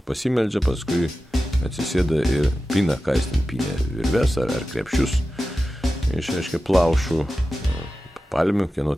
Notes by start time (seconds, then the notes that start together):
0.62 kick, closed hi-hat
0.88 snare, closed hi-hat
1.08 closed hi-hat
1.34 kick, snare, closed hi-hat
1.53 kick, closed hi-hat
1.79 snare, closed hi-hat
1.98 kick, closed hi-hat
2.25 kick, snare, closed hi-hat
2.43 kick, closed hi-hat
2.70 snare, closed hi-hat
2.89 closed hi-hat
3.15 kick, snare, closed hi-hat
3.33 kick, closed hi-hat
3.59 snare, closed hi-hat
3.78 kick, closed hi-hat
4.04 kick, snare, closed hi-hat
4.23 kick, closed hi-hat
4.49 snare, closed hi-hat
4.68 closed hi-hat
4.93 kick, snare, closed hi-hat
5.12 kick, closed hi-hat
5.39 snare, closed hi-hat
5.57 kick, closed hi-hat
5.84 kick, snare, closed hi-hat
6.03 kick, closed hi-hat
6.29 snare, closed hi-hat
6.48 closed hi-hat
6.74 kick, snare, closed hi-hat
6.93 kick, snare
7.07 snare
7.29 snare
7.38 kick
7.51 snare
7.64 kick, crash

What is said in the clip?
pasimeldžia, paskui atsisėda ir pina, ką jis ten pinė, virves ar, ar krepšius, išreiškia plaušų, e, palmių, kieno